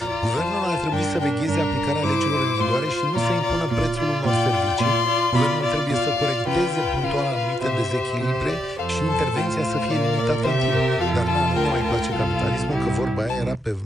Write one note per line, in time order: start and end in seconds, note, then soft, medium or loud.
0.00 0.28 A#2 soft
0.00 0.39 A#5 soft
0.07 0.37 F4 soft
0.07 0.35 D5 soft
0.36 0.83 F2 soft
0.36 0.65 F4 soft
0.36 0.64 C5 soft
0.36 0.94 A5 medium
0.64 0.92 F4 soft
0.64 0.91 C5 soft
0.92 1.39 G2 soft
0.92 1.20 D4 soft
0.92 1.19 A#4 soft
0.92 1.20 G5 soft
1.20 1.48 D4 soft
1.20 1.47 A#4 soft
1.20 1.28 G5 soft
1.48 1.95 G2 medium
1.48 1.76 D4 soft
1.48 1.75 A#4 soft
1.48 2.05 A#5 medium
1.76 2.03 D4 soft
1.76 2.03 A#4 soft
2.03 2.51 G2 soft
2.03 2.31 E4 soft
2.03 2.32 C5 soft
2.03 2.62 D6 medium
2.32 2.60 E4 soft
2.32 2.59 C5 soft
2.59 3.06 A2 medium
2.59 2.87 F4 soft
2.59 2.87 C5 soft
2.59 3.17 C6 medium
2.87 3.15 F4 soft
2.87 3.15 C5 soft
3.15 3.62 A#2 medium
3.15 3.42 F4 soft
3.15 3.42 D5 soft
3.15 3.43 A#5 medium
3.43 3.70 F4 soft
3.43 3.70 D5 soft
3.70 4.16 A#2 medium
3.70 3.97 F4 soft
3.70 3.96 D5 soft
3.97 4.24 F4 soft
3.97 4.24 D5 soft
4.25 4.70 A#2 medium
4.25 4.51 F4 medium
4.25 4.52 D5 medium
4.25 4.80 G5 medium
4.52 4.79 F4 soft
4.52 4.79 D5 soft
4.79 5.26 A#2 medium
4.79 5.06 F4 medium
4.79 5.07 D5 medium
4.79 5.36 C6 medium
5.07 5.34 F4 soft
5.07 5.34 D5 soft
5.35 5.81 B2 medium
5.35 5.62 F4 medium
5.35 5.62 D5 medium
5.35 5.62 B5 medium
5.62 5.89 F4 soft
5.62 5.90 D5 medium
5.62 5.90 D5 soft
5.90 6.37 B2 medium
5.90 6.18 F4 soft
5.90 6.18 D5 soft
5.90 6.46 F5 medium
6.18 6.46 F4 soft
6.18 6.46 D5 soft
6.46 6.94 C#3 medium
6.46 6.74 F4 medium
6.46 6.74 B4 soft
6.46 7.05 G5 medium
6.75 7.03 F4 soft
6.75 7.03 B4 soft
7.03 7.52 C#3 soft
7.03 7.32 F4 soft
7.03 7.32 B4 soft
7.03 7.62 F5 medium
7.33 7.61 F4 soft
7.33 7.60 B4 soft
7.61 8.11 C3 soft
7.61 7.91 G4 soft
7.61 7.90 C5 soft
7.61 8.49 E5 soft
7.90 8.20 G4 soft
7.90 8.20 C5 soft
8.20 8.69 C3 soft
8.20 8.50 G4 soft
8.20 8.50 C5 soft
8.49 8.79 G4 soft
8.49 8.78 D5 soft
8.78 9.32 F2 soft
8.78 9.38 A4 soft
8.78 9.31 C5 soft
8.78 8.87 F5 soft
9.09 9.36 A5 medium
9.35 9.93 A2 soft
9.35 9.91 F4 soft
9.35 9.92 C5 soft
9.35 9.45 G5 medium
9.65 10.21 F5 medium
9.91 10.47 A#2 soft
9.91 10.47 A#4 soft
9.91 10.17 D5 soft
10.18 10.26 D5 soft
10.18 10.45 D5 medium
10.44 10.99 C3 soft
10.44 11.02 G4 soft
10.44 10.52 C5 medium
10.44 10.99 E5 medium
10.72 11.00 A#4 medium
10.99 11.58 F2 medium
10.99 12.13 F4 medium
10.99 11.54 A4 soft
10.99 11.08 F5 medium
11.28 11.58 A5 medium
11.55 12.12 D2 soft
11.55 11.83 A#4 medium
11.55 11.65 G5 medium
11.64 11.73 A5 medium
11.71 11.82 G5 soft
11.81 12.13 A#4 soft
11.81 11.90 A5 medium
11.88 12.14 G5 medium
12.12 12.70 C2 soft
12.12 12.70 F4 soft
12.12 12.70 A4 soft
12.12 12.71 F5 medium
12.71 13.28 C2 soft
12.71 13.08 E4 soft
12.71 13.08 G4 soft
13.29 13.55 C2 medium
13.29 13.37 A5 medium